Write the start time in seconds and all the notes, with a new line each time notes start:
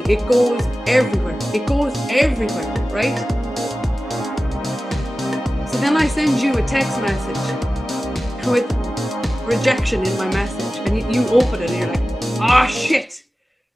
Already playing: G#4 C5 D#5
0.05 A#1 G#3 C4 C#4 D#4, kick, closed hi-hat
0.19 G#3 C4 C#4 D#4, closed hi-hat
0.32 A#2, open hi-hat
0.46 closed hi-hat
0.59 A#1, kick, cross-stick, closed hi-hat
0.72 G#3 C4 C#4 D#4, closed hi-hat
0.86 A#2, open hi-hat
1.01 cross-stick, closed hi-hat
1.13 A#1, kick, closed hi-hat
1.40 A#2, open hi-hat
1.55 closed hi-hat
1.68 A#1, kick, closed hi-hat
1.82 closed hi-hat
1.94 A#2 F5, open hi-hat
2.09 closed hi-hat
2.21 A#1 G#3 C4 C#4 D#4, kick, closed hi-hat
2.35 G#3 C4 C#4 D#4, closed hi-hat
2.48 A#2, open hi-hat
2.62 A#1, closed hi-hat
2.76 A#1, kick, cross-stick, closed hi-hat
2.88 G#3 C4 C#4 D#4, closed hi-hat
3.02 A#2, open hi-hat
3.17 cross-stick, closed hi-hat
3.30 A#1, kick, closed hi-hat
3.44 closed hi-hat
3.56 A#2, open hi-hat
3.71 A#1, closed hi-hat
3.84 A#1, kick, closed hi-hat
3.97 G#3 C4 C#4 D#4, closed hi-hat
4.10 A#2 G#3 C4 C#4 D#4, open hi-hat
4.25 closed hi-hat
4.37 C2 G3 A#3 C4 D#4 G4 A#4 D#5, kick, closed hi-hat
4.51 G3 A#3 C4 D#4, closed hi-hat
4.64 C3, open hi-hat
4.79 closed hi-hat
4.91 C2, kick, cross-stick, snare, closed hi-hat
5.04 G3 A#3 C4 D#4, closed hi-hat
5.18 C3, open hi-hat
5.33 cross-stick, closed hi-hat
5.46 C2, kick, closed hi-hat
5.72 C3, open hi-hat
5.87 closed hi-hat
5.99 C2, kick, snare, closed hi-hat
6.14 closed hi-hat
6.27 C3, open hi-hat
6.41 closed hi-hat
6.53 C2 G3 A#3 C4 D#4, kick, closed hi-hat
6.67 G3 A#3 C4 D#4, closed hi-hat
6.81 C3, open hi-hat
6.95 C2, closed hi-hat
7.08 C2, kick, cross-stick, snare, closed hi-hat
7.21 G3 A#3 C4 D#4, closed hi-hat
7.34 C3, snare, open hi-hat
7.49 cross-stick, closed hi-hat
7.62 C2, kick, closed hi-hat
7.76 closed hi-hat
7.89 C3, open hi-hat
8.03 C2, closed hi-hat
8.16 C2, kick, snare, closed hi-hat
8.30 closed hi-hat
8.43 A#2 G#3 C4 C#4 D#4 G#4 C5 D#5, open hi-hat
8.57 closed hi-hat
8.70 A#1 G#3 C4 C#4 D#4, kick, closed hi-hat
8.84 G#3 C4 C#4 D#4, closed hi-hat
8.97 A#2, open hi-hat
9.11 closed hi-hat
9.24 A#1, kick, cross-stick, snare, closed hi-hat
9.37 G#3 C4 C#4 D#4, closed hi-hat
9.51 A#2, open hi-hat
9.65 cross-stick, closed hi-hat
9.78 A#1, kick, closed hi-hat
10.05 A#2, open hi-hat
10.19 closed hi-hat
10.32 A#1, kick, snare, closed hi-hat
10.46 closed hi-hat
10.59 A#2 A#4, open hi-hat
10.74 closed hi-hat
10.86 A#1 G#3 C4 C#4 D#4, kick, closed hi-hat
11.00 G#3 C4 C#4 D#4, closed hi-hat
11.13 A#2, open hi-hat
11.27 A#1, closed hi-hat
11.40 A#1, kick, cross-stick, snare, closed hi-hat
11.53 G#3 C4 C#4 D#4, closed hi-hat
11.67 A#2, snare, open hi-hat
11.82 cross-stick, closed hi-hat
11.95 A#1, kick, closed hi-hat
12.09 closed hi-hat
12.21 A#2, open hi-hat
12.36 closed hi-hat
12.48 A#1, kick, snare, closed hi-hat
12.63 closed hi-hat
12.75 A#2 G#3 C4 C#4 D#4, open hi-hat
12.90 closed hi-hat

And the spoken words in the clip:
It goes everywhere. It goes everywhere, right? So then I send you a text message with rejection in my message, and you, you open it and you're like, ah, shit.